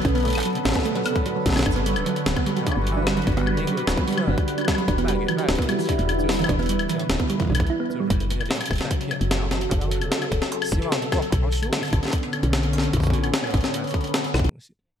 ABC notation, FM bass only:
X:1
M:4/4
L:1/16
Q:1/4=149
K:F#phr
V:1 name="FM bass" clef=bass
B,,,3 A,,, z2 A,,, z6 z B,,, B,,, | G,,,3 D,,, z2 D,,, z4 G,,,4- G,,, | G,,,3 D,,, z2 D,,, z3 G,,, z4 z | E,,,3 D,,, z2 D,,, z4 E,,,4- E,,, |
E,,,3 D,,, z2 D,,, z3 B,,,2 z4 | F,,,3 E,,, z2 E,,, z4 F,,,4- F,,, | F,,,3 E,,, z2 E,,, z3 F,,, z4 z | B,,,3 A,,, z2 A,,, z4 B,,,4- B,,, |
B,,,3 A,,, z2 A,,, z6 z B,,, B,,, |]